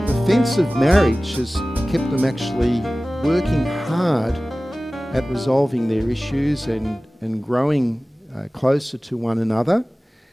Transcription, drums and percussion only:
0.07 kick, closed hi-hat, shaker
0.28 closed hi-hat, shaker
0.48 cross-stick, closed hi-hat, shaker
0.70 closed hi-hat, shaker
0.91 kick, closed hi-hat, shaker
1.12 closed hi-hat, shaker
1.34 cross-stick, closed hi-hat, shaker
1.55 kick, closed hi-hat, shaker
1.76 kick, cross-stick, closed hi-hat, shaker
1.97 closed hi-hat, shaker
2.18 closed hi-hat, shaker
2.39 closed hi-hat, shaker
2.61 kick, cross-stick, closed hi-hat
2.82 closed hi-hat
3.03 closed hi-hat
3.24 cross-stick, closed hi-hat
3.45 kick, closed hi-hat
3.66 closed hi-hat
3.87 cross-stick, closed hi-hat
4.08 closed hi-hat
4.29 kick, closed hi-hat
4.51 closed hi-hat
4.72 cross-stick, closed hi-hat
4.92 closed hi-hat
5.14 kick, cross-stick, closed hi-hat
5.36 closed hi-hat
5.56 closed hi-hat
5.78 closed hi-hat
5.99 kick, cross-stick, closed hi-hat
6.20 closed hi-hat
6.41 closed hi-hat
6.62 cross-stick, closed hi-hat
6.83 kick, closed hi-hat
7.04 closed hi-hat
7.25 cross-stick, closed hi-hat
7.46 closed hi-hat
7.67 kick, closed hi-hat
7.89 closed hi-hat
8.09 cross-stick, closed hi-hat
8.30 kick, closed hi-hat
8.51 kick, cross-stick, closed hi-hat
8.73 closed hi-hat
8.94 closed hi-hat
9.15 closed hi-hat

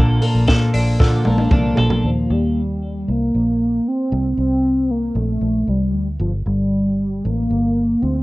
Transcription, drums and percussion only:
0.22 open hi-hat
0.48 kick, snare, closed hi-hat
0.74 open hi-hat
1.00 kick, snare
1.25 high tom
1.38 high tom
1.51 kick, mid tom
1.77 floor tom
1.90 floor tom

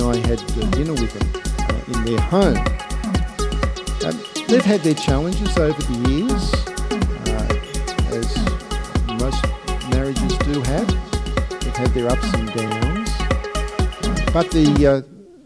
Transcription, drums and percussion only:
0.00 closed hi-hat, shaker
0.13 closed hi-hat, shaker
0.24 kick, closed hi-hat, claves, shaker
0.37 shaker
0.48 closed hi-hat, shaker
0.62 closed hi-hat, mid tom, claves, shaker
0.73 kick, cross-stick, closed hi-hat, shaker
0.86 closed hi-hat, shaker
0.96 closed hi-hat, claves, shaker
1.09 closed hi-hat, shaker
1.21 kick, closed hi-hat, shaker
1.34 claves
1.45 closed hi-hat, shaker
1.59 closed hi-hat, shaker
1.69 kick, cross-stick, closed hi-hat, claves, shaker
1.94 closed hi-hat, shaker
2.07 closed hi-hat, claves, shaker
2.18 kick, closed hi-hat, shaker
2.31 shaker
2.42 closed hi-hat, mid tom, claves, shaker
2.55 closed hi-hat, shaker
2.66 kick, cross-stick, closed hi-hat, shaker
2.79 closed hi-hat, claves, shaker
2.90 closed hi-hat, shaker
3.04 closed hi-hat, mid tom, shaker
3.14 kick, closed hi-hat, claves, shaker
3.28 shaker
3.39 closed hi-hat, shaker
3.52 closed hi-hat, claves, shaker
3.63 kick, cross-stick, closed hi-hat, shaker
3.76 shaker
3.87 closed hi-hat, claves, shaker
4.00 closed hi-hat, shaker
4.11 closed hi-hat, shaker
4.25 claves, shaker
4.36 closed hi-hat, shaker
4.49 closed hi-hat, mid tom, shaker
4.60 cross-stick, closed hi-hat, claves, shaker
4.73 closed hi-hat, shaker
4.84 closed hi-hat, shaker
4.91 closed hi-hat
4.97 closed hi-hat, claves, shaker
5.03 closed hi-hat
5.08 kick, closed hi-hat, claves, shaker
5.32 closed hi-hat, shaker
5.46 closed hi-hat, claves, shaker
5.56 kick, cross-stick, closed hi-hat, shaker
5.81 closed hi-hat, claves, shaker
5.94 closed hi-hat, shaker
6.05 kick, closed hi-hat, shaker
6.18 claves, shaker
6.29 closed hi-hat, mid tom, shaker
6.42 closed hi-hat, shaker
6.53 kick, cross-stick, closed hi-hat, claves, shaker
6.67 closed hi-hat, shaker
6.77 closed hi-hat, shaker
6.91 closed hi-hat, mid tom, claves, shaker
7.01 kick, closed hi-hat, shaker
7.26 closed hi-hat, claves, shaker
7.38 closed hi-hat, shaker
7.50 kick, cross-stick, closed hi-hat, shaker
7.63 claves, shaker
7.74 closed hi-hat, shaker
7.87 closed hi-hat, shaker
7.98 kick, closed hi-hat, claves, shaker
8.12 shaker
8.23 closed hi-hat, shaker
8.36 closed hi-hat, mid tom, claves, shaker
8.47 kick, cross-stick, closed hi-hat, shaker
8.60 closed hi-hat, shaker
8.71 closed hi-hat, claves, shaker
8.84 closed hi-hat, shaker
8.95 kick, closed hi-hat, shaker
9.09 claves
9.19 closed hi-hat, shaker
9.33 closed hi-hat, shaker
9.44 kick, cross-stick, closed hi-hat, claves, shaker
9.67 closed hi-hat, shaker
9.81 closed hi-hat, claves, shaker
9.92 kick, closed hi-hat, shaker
10.05 shaker
10.16 closed hi-hat, mid tom, claves, shaker
10.30 closed hi-hat, shaker
10.40 kick, cross-stick, closed hi-hat, shaker
10.54 closed hi-hat, claves, shaker
10.65 closed hi-hat, shaker
10.78 closed hi-hat, mid tom, shaker
10.89 kick, closed hi-hat, claves, shaker
11.13 kick, closed hi-hat, shaker
11.26 closed hi-hat, claves, shaker
11.37 kick, cross-stick, closed hi-hat, shaker
11.50 shaker
11.61 closed hi-hat, claves, shaker
11.74 closed hi-hat, shaker
11.85 kick, closed hi-hat, shaker
11.98 claves, shaker
12.10 closed hi-hat, shaker
12.23 closed hi-hat, mid tom, shaker
12.34 kick, cross-stick, closed hi-hat, claves, shaker
12.47 closed hi-hat, shaker
12.58 closed hi-hat, shaker
12.71 closed hi-hat, claves, shaker
12.82 kick, closed hi-hat, claves, shaker
13.07 closed hi-hat, shaker
13.19 closed hi-hat, claves, shaker
13.31 kick, cross-stick, closed hi-hat, shaker
13.55 closed hi-hat, claves, shaker
13.68 closed hi-hat, shaker
13.79 kick, closed hi-hat, shaker
13.92 claves, shaker
14.03 closed hi-hat, mid tom, shaker
14.16 closed hi-hat, shaker
14.28 kick, cross-stick, closed hi-hat, claves, shaker
14.41 closed hi-hat, shaker
14.51 closed hi-hat, shaker
14.65 closed hi-hat, mid tom, claves, shaker
14.76 kick, closed hi-hat, shaker

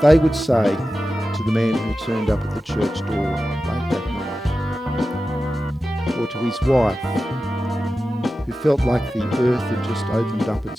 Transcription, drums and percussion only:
0.11 kick, closed hi-hat
0.26 closed hi-hat
0.39 closed hi-hat
0.65 snare, closed hi-hat
0.93 closed hi-hat
1.07 closed hi-hat
1.20 closed hi-hat
1.35 closed hi-hat
1.47 closed hi-hat
1.61 closed hi-hat
1.74 snare, closed hi-hat
1.88 kick, closed hi-hat
2.02 open hi-hat
2.28 kick, closed hi-hat
2.43 closed hi-hat
2.55 closed hi-hat
2.70 closed hi-hat
2.82 snare, closed hi-hat
2.97 snare, closed hi-hat
3.09 closed hi-hat
3.24 closed hi-hat
3.36 closed hi-hat
3.51 closed hi-hat
3.64 closed hi-hat
3.91 snare, closed hi-hat
4.05 kick
4.19 open hi-hat
4.45 kick, closed hi-hat
4.60 closed hi-hat
4.73 closed hi-hat
5.00 snare, closed hi-hat
5.27 closed hi-hat
5.41 closed hi-hat
5.54 closed hi-hat
5.69 closed hi-hat
5.81 closed hi-hat
5.96 closed hi-hat
6.08 snare, closed hi-hat
6.22 closed hi-hat
6.35 open hi-hat
6.62 kick, closed hi-hat
6.77 snare, closed hi-hat
6.89 closed hi-hat
7.04 closed hi-hat
7.16 snare, closed hi-hat
7.31 closed hi-hat
7.43 closed hi-hat
7.58 closed hi-hat
7.70 closed hi-hat
7.84 snare, closed hi-hat
7.97 closed hi-hat
8.24 snare, closed hi-hat
8.39 kick
8.51 open hi-hat
8.78 kick, closed hi-hat
8.93 closed hi-hat
9.06 closed hi-hat
9.32 snare, closed hi-hat
9.60 closed hi-hat
9.74 closed hi-hat
9.87 closed hi-hat
10.01 closed hi-hat
10.13 closed hi-hat
10.27 closed hi-hat
10.40 snare, closed hi-hat
10.54 kick, closed hi-hat
10.67 open hi-hat

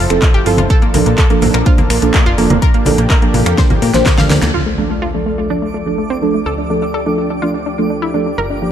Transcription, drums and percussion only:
0.10 finger snap, closed hi-hat
0.22 kick, clap, closed hi-hat, high conga
0.34 closed hi-hat
0.46 open hi-hat
0.57 closed hi-hat, high conga
0.70 kick, closed hi-hat
0.82 closed hi-hat
0.94 open hi-hat, high conga
1.06 closed hi-hat
1.18 kick, clap, closed hi-hat
1.30 closed hi-hat
1.42 open hi-hat, high conga, low conga
1.54 finger snap, closed hi-hat
1.66 kick, closed hi-hat
1.78 closed hi-hat, high conga, low conga
1.90 finger snap, open hi-hat
2.02 closed hi-hat
2.14 kick, clap, closed hi-hat, high conga
2.26 closed hi-hat
2.38 open hi-hat
2.50 closed hi-hat, high conga
2.62 kick, closed hi-hat
2.74 closed hi-hat
2.86 open hi-hat, high conga
2.98 closed hi-hat
3.10 kick, clap, closed hi-hat
3.22 closed hi-hat
3.34 open hi-hat, high conga, low conga
3.46 finger snap, closed hi-hat
3.58 kick, snare, closed hi-hat
3.70 closed hi-hat, high conga, low conga
3.82 open hi-hat
3.94 snare, closed hi-hat
4.06 kick, snare, clap, closed hi-hat, high conga
4.18 snare, closed hi-hat
4.30 snare, open hi-hat
4.42 snare, closed hi-hat, high conga

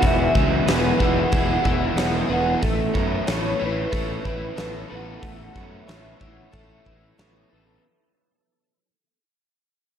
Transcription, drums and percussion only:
0.02 kick, open hi-hat
0.35 kick
0.68 snare, open hi-hat
1.00 kick
1.32 kick, open hi-hat
1.65 kick
1.97 snare, open hi-hat
2.62 kick, open hi-hat
2.95 kick
3.27 snare, open hi-hat
3.92 kick, open hi-hat
4.25 kick
4.57 snare, open hi-hat
5.23 kick, open hi-hat
5.56 kick
5.88 snare, open hi-hat
6.21 kick
6.53 kick, open hi-hat
6.86 kick
7.18 snare, open hi-hat

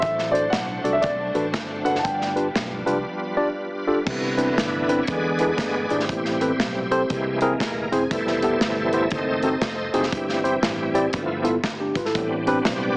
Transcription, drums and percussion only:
0.02 kick, closed hi-hat
0.19 snare
0.35 closed hi-hat
0.53 snare, closed hi-hat
0.85 closed hi-hat
1.03 kick, closed hi-hat
1.35 closed hi-hat
1.54 kick, snare, closed hi-hat
1.86 closed hi-hat
1.95 snare
2.05 kick, closed hi-hat
2.21 snare
2.37 closed hi-hat
2.56 snare, closed hi-hat
2.87 closed hi-hat
4.07 kick, crash
4.39 closed hi-hat
4.58 snare, closed hi-hat
4.89 closed hi-hat
5.07 kick, closed hi-hat
5.39 closed hi-hat
5.58 kick, snare, closed hi-hat
5.90 closed hi-hat
6.00 snare
6.09 kick, closed hi-hat
6.25 snare
6.41 closed hi-hat
6.60 snare, closed hi-hat
6.92 closed hi-hat
7.10 kick, closed hi-hat
7.41 closed hi-hat
7.60 kick, snare, closed hi-hat
7.93 closed hi-hat
8.11 kick, closed hi-hat
8.27 snare
8.43 closed hi-hat
8.61 snare, closed hi-hat
8.93 closed hi-hat
9.11 kick, closed hi-hat
9.43 closed hi-hat
9.62 kick, snare, closed hi-hat
9.94 closed hi-hat
10.03 snare
10.12 kick, closed hi-hat
10.29 snare
10.45 closed hi-hat
10.63 snare, closed hi-hat
10.95 closed hi-hat
11.13 kick, closed hi-hat
11.45 closed hi-hat
11.64 kick, snare, closed hi-hat
11.95 kick, closed hi-hat
12.05 snare
12.15 kick, closed hi-hat
12.47 closed hi-hat
12.65 snare, closed hi-hat

